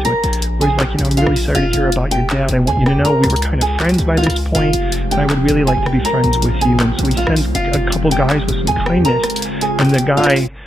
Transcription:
0.05 nylon-string guitar A#4 A#5, closed hi-hat
0.24 808-style bass A#1, closed hi-hat
0.33 closed hi-hat
0.42 closed hi-hat
0.61 nylon-string guitar G#4 G#5, closed hi-hat
0.80 nylon-string guitar G4 G5, clap, closed hi-hat
0.99 808-style bass A#1, closed hi-hat
1.05 closed hi-hat
1.11 closed hi-hat
1.17 nylon-string guitar F4 F5, closed hi-hat
1.27 808-style bass A#1, cross-stick
1.36 open hi-hat
1.46 808-style bass C2
1.55 808-style bass F1, nylon-string guitar F4 F5, closed hi-hat
1.73 808-style bass F1, closed hi-hat
1.92 closed hi-hat
2.11 nylon-string guitar G4 G5, closed hi-hat
2.30 808-style bass G#1, clap, closed hi-hat
2.39 808-style bass F1
2.49 808-style bass F1, closed hi-hat
2.67 808-style bass F2, nylon-string guitar G#4 G#5, closed hi-hat
2.77 808-style bass F1
2.86 nylon-string guitar G4 G5, cross-stick
2.96 808-style bass F2
3.05 nylon-string guitar A#4 A#5, closed hi-hat
3.24 808-style bass C#2, cross-stick, closed hi-hat
3.30 closed hi-hat
3.36 closed hi-hat
3.42 closed hi-hat
3.61 nylon-string guitar G#4 G#5, closed hi-hat
3.80 nylon-string guitar G4 G5, clap, closed hi-hat
3.85 closed hi-hat
3.89 closed hi-hat
3.94 closed hi-hat
3.98 808-style bass C#2, closed hi-hat
4.17 nylon-string guitar F4 F5, closed hi-hat
4.24 808-style bass C#2, cross-stick, closed hi-hat
4.30 closed hi-hat
4.36 open hi-hat
4.55 808-style bass F1, analog synth pad F3 G#3 C4 G4, nylon-string guitar F4 F5, closed hi-hat
4.73 808-style bass F1, closed hi-hat
4.92 closed hi-hat
5.11 nylon-string guitar G4 G5, closed hi-hat
5.30 808-style bass E1, clap, closed hi-hat
5.39 808-style bass F1
5.48 808-style bass F1, closed hi-hat
5.67 nylon-string guitar G#4 G#5, closed hi-hat
5.77 808-style bass F1
5.86 nylon-string guitar G4 G5, cross-stick
5.95 808-style bass C2
6.05 analog synth pad C#3 A#3 F4, nylon-string guitar A#4 A#5, closed hi-hat
6.24 808-style bass A#1, closed hi-hat
6.33 closed hi-hat
6.42 closed hi-hat
6.61 nylon-string guitar G#4 G#5, closed hi-hat
6.80 nylon-string guitar G4 G5, clap, closed hi-hat
6.99 808-style bass A#1, closed hi-hat
7.05 closed hi-hat
7.11 closed hi-hat
7.17 nylon-string guitar F4 F5, closed hi-hat
7.27 808-style bass A#1, cross-stick
7.36 open hi-hat
7.45 808-style bass C2
7.55 808-style bass F1, analog synth pad F3 G#3 C4 G4, nylon-string guitar F4 F5, closed hi-hat
7.73 808-style bass F1, closed hi-hat
7.92 closed hi-hat
8.11 nylon-string guitar G4 G5, closed hi-hat
8.30 808-style bass G#1, clap, closed hi-hat
8.39 808-style bass F1
8.48 808-style bass F1, closed hi-hat
8.67 808-style bass F2, nylon-string guitar G#4 G#5, closed hi-hat
8.77 808-style bass F1
8.86 nylon-string guitar G4 G5, cross-stick
8.96 808-style bass F2
9.05 analog synth pad C#3 F4, nylon-string guitar A#4 A#5, closed hi-hat
9.24 cross-stick, closed hi-hat
9.30 closed hi-hat
9.36 closed hi-hat
9.42 closed hi-hat
9.61 nylon-string guitar G#4 G#5, closed hi-hat
9.80 nylon-string guitar G4 G5, clap, closed hi-hat
9.85 closed hi-hat
9.89 closed hi-hat
9.94 closed hi-hat
9.98 closed hi-hat
10.17 nylon-string guitar F4 F5, closed hi-hat
10.24 cross-stick, closed hi-hat
10.30 closed hi-hat
10.36 open hi-hat

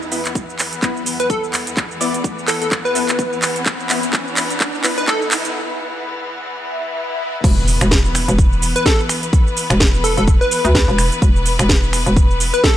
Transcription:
Already playing: string section E2 E3 B3, riser
0.02 shaker
0.12 synth stab B3 E4 B4, open hi-hat, shaker
0.25 clap, closed hi-hat, shaker
0.35 kick, closed hi-hat, shaker
0.49 shaker
0.59 clap, open hi-hat, shaker
0.73 closed hi-hat, shaker
0.82 synth stab B3 E4 B4, kick, clap, closed hi-hat, shaker
0.97 shaker
1.06 open hi-hat, shaker
1.20 digital synth lead B4, closed hi-hat, shaker
1.30 digital synth lead A4, kick, closed hi-hat, shaker
1.44 shaker
1.53 clap, open hi-hat, shaker
1.67 closed hi-hat, shaker
1.77 kick, clap, closed hi-hat, shaker
1.91 shaker
2.01 synth stab B3 E4 D5, open hi-hat, shaker
2.14 closed hi-hat, shaker
2.24 kick, closed hi-hat, shaker
2.38 shaker
2.48 digital synth lead A4, clap, open hi-hat, shaker
2.62 digital synth lead A4, closed hi-hat, shaker
2.71 kick, clap, closed hi-hat, shaker
2.85 digital synth lead B4, shaker
2.95 synth stab B3 E4 A4, open hi-hat, shaker
3.09 clap, closed hi-hat, shaker
3.19 kick, closed hi-hat, shaker
3.33 shaker
3.42 clap, open hi-hat, shaker
3.56 closed hi-hat, shaker
3.66 kick, clap, closed hi-hat, shaker
3.80 shaker
3.90 synth stab B3 E4 B4, clap, open hi-hat, shaker
4.03 closed hi-hat, shaker
4.13 kick, clap, closed hi-hat, shaker
4.27 shaker
4.37 clap, open hi-hat, shaker
4.50 closed hi-hat, shaker
4.60 kick, clap, closed hi-hat, shaker
4.75 shaker
4.84 synth stab B3 E4 B4, clap, open hi-hat, shaker
4.98 digital synth lead B4, closed hi-hat, shaker
5.08 digital synth lead A4, kick, clap, closed hi-hat, shaker
5.22 shaker
5.31 clap, open hi-hat, shaker
5.45 closed hi-hat, shaker
6.49 swell
7.44 fm bass E1, string section E3 B3 B4, kick, closed hi-hat, crash, impact, shaker
7.58 shaker
7.68 open hi-hat, shaker
7.81 fm bass E1, finger snap, closed hi-hat, shaker
7.91 kick, snare, closed hi-hat, shaker
8.05 shaker
8.15 finger snap, open hi-hat, shaker
8.28 fm bass E1, closed hi-hat, shaker
8.38 kick, closed hi-hat, shaker
8.53 shaker
8.62 open hi-hat, shaker
8.76 digital synth lead B4, closed hi-hat, shaker
8.86 digital synth lead A4, kick, snare, closed hi-hat, shaker
9.00 shaker
9.09 finger snap, open hi-hat, shaker
9.23 closed hi-hat, shaker
9.33 kick, closed hi-hat, shaker
9.47 shaker
9.57 open hi-hat, shaker
9.70 fm bass E1, finger snap, closed hi-hat, shaker
9.80 kick, snare, closed hi-hat, shaker
9.95 shaker
10.04 digital synth lead A4, open hi-hat, shaker
10.17 fm bass E1, digital synth lead A4, closed hi-hat, shaker
10.27 kick, closed hi-hat, shaker
10.41 digital synth lead B4, shaker
10.51 open hi-hat, shaker
10.65 fm bass D2, closed hi-hat, shaker
10.75 kick, snare, closed hi-hat, shaker
10.88 fm bass E1, shaker
10.98 finger snap, open hi-hat, shaker
11.12 closed hi-hat, shaker
11.22 fm bass E1, kick, closed hi-hat, shaker
11.36 shaker
11.46 open hi-hat, shaker
11.59 fm bass E1, finger snap, closed hi-hat, shaker
11.69 kick, snare, closed hi-hat, shaker
11.84 shaker
11.93 finger snap, open hi-hat, shaker
12.06 fm bass E1, closed hi-hat, shaker
12.16 kick, closed hi-hat, shaker
12.31 shaker
12.40 open hi-hat, shaker
12.54 digital synth lead B4, closed hi-hat, shaker
12.64 digital synth lead A4, kick, snare, closed hi-hat, shaker

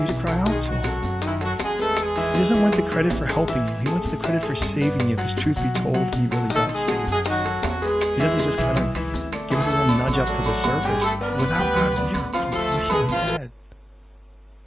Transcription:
Already playing: grand piano E3 E4 E5, horn section G#3 G#4
0.08 upright bass B1, high bongo, low bongo, high conga, short guiro, maracas
0.27 grand piano F#3 F#4 A4, high bongo, high conga, high timbale, short guiro, claves, maracas
0.46 grand piano D#3 D#4 D#5, horn section G#3 G#4, high bongo, high conga, long guiro, maracas
0.65 horn section F#3 F#4, high conga, high timbale, maracas
0.83 grand piano F#3 F#4 A4, high bongo, high conga, high timbale, short guiro, claves, maracas
1.02 upright bass F#2, high conga, short guiro, maracas
1.21 grand piano D#3 D#4 D#5, horn section E3 E4, high bongo, high timbale, long guiro, maracas
1.41 grand piano F#3 F#4 A4, horn section F#3 F#4, high conga, high timbale, maracas
1.58 upright bass E2, horn section G#3, high bongo, low bongo, high conga, high timbale, short guiro, claves, maracas
1.63 horn section G#4
1.78 grand piano G#3 G#4 B4, horn section A3 A4, high conga, short guiro, maracas
1.97 horn section G#3, high bongo, high conga, high timbale, long guiro, claves, maracas
2.01 horn section G#4
2.16 grand piano E3 E4 E5, high bongo, high conga, high timbale, maracas
2.34 high bongo, high conga, high timbale, short guiro, maracas
2.53 upright bass E2, grand piano E3 E4 E5, high conga, short guiro, maracas
2.72 high bongo, high conga, low conga, high timbale, long guiro, claves, maracas
2.91 upright bass B1, grand piano E3 E4 E5, high bongo, high conga, high timbale, maracas
3.10 upright bass A1, low bongo, high conga, low timbale, short guiro, maracas
3.29 grand piano G#3 G#4 A4, low bongo, high conga, high timbale, short guiro, claves, maracas
3.48 grand piano E3 E4 E5, high bongo, high conga, long guiro, maracas
3.67 high conga, high timbale, maracas
3.86 grand piano A3 G#4 A4, high bongo, high conga, high timbale, short guiro, claves, maracas
4.04 upright bass A2, high conga, short guiro, maracas
4.24 grand piano E3 E4 E5, high bongo, high conga, high timbale, long guiro, maracas
4.42 grand piano A3 G#4 A4, high conga, high timbale, maracas
4.61 upright bass G2, high bongo, low bongo, high conga, high timbale, short guiro, claves, maracas
4.81 grand piano B3 B4 D5, short guiro, maracas
4.99 high bongo, high conga, high timbale, long guiro, claves, maracas
5.18 grand piano F#3 F#4 F#5, high bongo, high conga, high timbale, maracas
5.37 high bongo, high conga, high timbale, short guiro, maracas
5.56 upright bass B2, grand piano F#3 F#4 F#5, high conga, short guiro, maracas
5.74 high bongo, high conga, low conga, high timbale, long guiro, claves, maracas
5.94 grand piano F#3 F#4 F#5, high bongo, high conga, low conga, high timbale, maracas
6.12 upright bass B2, high bongo, low bongo, high conga, short guiro, maracas
6.31 grand piano F#3 F#4 A4, high bongo, high conga, high timbale, short guiro, claves, maracas
6.50 grand piano D#3 D#4 D#5, horn section A3, high bongo, high conga, long guiro, maracas
6.55 horn section A4
6.69 horn section G#3, high conga, high timbale, maracas
6.73 horn section G#4
6.87 grand piano F#3 F#4 A4, high bongo, high conga, high timbale, short guiro, claves, maracas
7.06 upright bass F#2, horn section G#3, high conga, short guiro, maracas
7.10 horn section G#4
7.25 grand piano D#3 D#4 D#5, horn section F#4, high bongo, high conga, high timbale, long guiro, maracas
7.29 horn section F#3
7.44 grand piano F#3 F#4 A4, high conga, high timbale, maracas
7.62 upright bass E2, horn section F#3 F#4, high bongo, low bongo, high conga, high timbale, low timbale, short guiro, claves, maracas
7.82 grand piano G#3 G#4 B4, horn section G#4, short guiro, maracas
7.86 horn section G#3
8.01 high bongo, high conga, high timbale, long guiro, claves, maracas
8.20 grand piano E3 E4 E5, high bongo, high timbale, maracas
8.38 high bongo, high conga, high timbale, short guiro, maracas
8.57 upright bass B1, grand piano E3 E4 E5, short guiro, maracas
8.76 high bongo, high conga, low conga, high timbale, long guiro, claves, maracas
8.95 upright bass C#2, grand piano E3 E4 E5, high bongo, high conga, high timbale, maracas
9.14 upright bass D2, high bongo, high conga, short guiro, maracas
9.32 grand piano A3 A4 D5, low bongo, high conga, high timbale, short guiro, claves, maracas
9.50 grand piano E3 E4 E5, horn section A3 A4, cowbell, high conga, low agogo, long guiro, maracas
9.70 high conga, maracas
9.89 grand piano A3 A4 D5, cowbell, high conga, low agogo, short guiro, maracas
10.07 upright bass A1, horn section F#3, high conga, low agogo, short guiro, maracas
10.11 horn section F#4
10.26 grand piano A3 A4 D5, cowbell, high conga, long guiro, maracas
10.44 grand piano A3 A4 D5, high conga, low agogo, maracas
10.63 upright bass G1, cowbell, high conga, low timbale, low agogo, short guiro, maracas
10.82 grand piano G3 G4 G5, horn section G#3 G#4, cowbell, high conga, short guiro, maracas
11.01 horn section A3 A4, cowbell, high conga, low agogo, long guiro, maracas
11.21 grand piano B3 B4 D5, horn section B3 B4, high conga
11.38 cowbell, high conga, low agogo, short guiro, maracas
11.58 upright bass D2, grand piano G3 G4 G5, high conga, short guiro, maracas
11.76 cowbell, high conga, low conga, low agogo, long guiro, maracas
11.96 grand piano B3 B4 D5, high conga, low conga, maracas
12.14 upright bass D2, cowbell, high conga, low agogo, short guiro, maracas
12.33 grand piano F3 F4 F5, high conga, low agogo, short guiro, maracas
12.52 grand piano F3 F4 F5, horn section A3 A4, cowbell, high conga, low agogo, long guiro, maracas
12.71 high conga, maracas
12.89 horn section G#3 G#4, grand piano A3 A4 B4, cowbell, high conga, low agogo, short guiro, maracas
13.08 upright bass A1, horn section F3 F4, high conga, low agogo, short guiro, maracas
13.26 grand piano A3 A4 B4, cowbell, high conga, long guiro, maracas

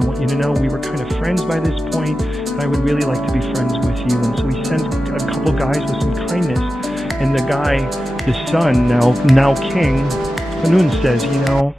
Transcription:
Already playing: double bass section B1, analog synth pad D3 A3 B3, upright piano B3 D4 F#4 A4, riser
0.01 upright piano A3, kick, shaker
0.15 shaker
0.29 upright piano B3, shaker
0.42 shaker
0.56 upright piano D4, kick, shaker
0.70 shaker
0.83 upright piano F#4, shaker
0.97 shaker
1.10 upright piano A4, kick, shaker
1.24 shaker
1.37 upright piano F#4, shaker
1.51 shaker
1.65 upright piano D4, kick, shaker
1.79 shaker
1.92 upright piano B3, shaker
2.06 shaker
2.19 double bass section B1, analog synth pad C#3 G3, upright piano A3, kick, shaker
2.33 shaker
2.46 upright piano B3, shaker
2.60 shaker
2.74 upright piano C#4, kick, shaker
2.88 shaker
3.01 upright piano E4, shaker
3.15 shaker
3.28 upright piano G4, kick, shaker
3.42 shaker
3.55 upright piano E4, shaker
3.69 shaker
3.83 upright piano C#4, kick, shaker
3.96 shaker
4.10 upright piano B3, shaker
4.23 shaker
4.37 upright piano A3, kick, shaker
4.51 shaker
4.65 upright piano B3, shaker
4.78 shaker
4.92 upright piano C#4, kick, shaker
5.06 shaker
5.19 upright piano E4, shaker
5.33 shaker
5.47 upright piano G4, kick, shaker
5.60 shaker
5.74 upright piano E4, shaker
5.87 shaker
6.01 upright piano A3, kick, shaker
6.15 shaker
6.28 upright piano A4, shaker
6.42 shaker
6.56 double bass section B1, analog synth pad D3 E3 G3, upright piano B3, kick, shaker
6.70 shaker
6.83 upright piano D4, shaker
6.97 shaker
7.11 upright piano E4, finger snap, kick, shaker
7.24 shaker
7.38 upright piano G4, shaker
7.51 shaker
7.65 upright piano B4, kick, shaker
7.79 shaker
7.92 upright piano G4, shaker
8.06 shaker
8.19 upright piano E4, finger snap, kick, shaker
8.33 shaker
8.47 upright piano D4, shaker
8.61 shaker
8.74 upright piano B3, kick, shaker
8.88 shaker
9.02 upright piano D4, shaker
9.15 shaker
9.29 upright piano E4, finger snap, kick, shaker
9.43 shaker
9.56 upright piano G4, shaker
9.70 shaker
9.83 upright piano B4, kick, shaker
9.97 shaker
10.11 upright piano G4, shaker
10.24 shaker
10.38 upright piano E4, finger snap, kick, shaker
10.52 shaker
10.65 upright piano D4, shaker
10.79 shaker
10.92 double bass section B1, analog synth pad F#3 A3, upright piano A3, kick, shaker
11.06 shaker
11.20 upright piano C#4, shaker
11.33 shaker
11.47 upright piano E4, finger snap, kick, shaker

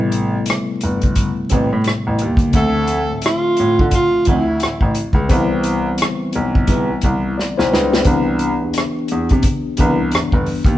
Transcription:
Already playing: grand piano A1, tine electric piano C3 G3 A3 B3 E4
0.12 closed hi-hat
0.46 closed hi-hat
0.50 cross-stick
0.81 grand piano G1, closed hi-hat
1.01 kick, closed hi-hat
1.15 kick, closed hi-hat
1.49 grand piano A1, clean electric guitar C4 G4 B4, kick, closed hi-hat
1.72 grand piano A2
1.84 cross-stick, closed hi-hat
2.07 grand piano A1
2.19 grand piano D#2, closed hi-hat
2.37 kick, closed hi-hat
2.52 grand piano D2, tine electric piano D3 F3 A3 C4, kick, closed hi-hat
2.56 tenor saxophone A4, tine electric piano E5
2.87 closed hi-hat
3.11 grand piano A2
3.21 closed hi-hat
3.26 tenor saxophone F4, cross-stick
3.57 grand piano A2, closed hi-hat
3.79 grand piano D3, kick
3.91 tenor saxophone F4, kick, closed hi-hat
4.25 grand piano D2, clean electric guitar F3 C4 E4, kick, closed hi-hat
4.29 tenor saxophone E4
4.60 grand piano A1, cross-stick, closed hi-hat
4.81 grand piano A1, kick
4.94 closed hi-hat
5.13 grand piano C#2, kick
5.29 grand piano C2, tine electric piano E3 G3 B3 C4, kick, closed hi-hat
5.33 tine electric piano E4
5.63 closed hi-hat
5.98 closed hi-hat
6.02 cross-stick
6.33 grand piano B1, closed hi-hat
6.55 kick
6.67 clean electric guitar G3 B3 E4, kick, closed hi-hat
7.01 grand piano C2, kick, closed hi-hat
7.38 tine electric piano D5, snare
7.58 grand piano B1, tine electric piano E4 C5, snare
7.72 grand piano C#2, tine electric piano D4 B4, snare
7.92 tine electric piano B3 G4, snare
8.04 grand piano C2, tine electric piano E3 B3 D4, kick, closed hi-hat
8.39 closed hi-hat
8.62 grand piano E2
8.73 closed hi-hat
8.78 cross-stick
9.08 grand piano E2, closed hi-hat
9.29 grand piano C3, kick, closed hi-hat
9.43 kick, closed hi-hat
9.77 grand piano C2, tine electric piano E3 B3 D4, clean electric guitar G3 B3 E4, kick, closed hi-hat
10.11 grand piano G1, cross-stick, closed hi-hat
10.32 grand piano G1, kick
10.46 open hi-hat
10.64 grand piano D#2, kick, closed hi-hat

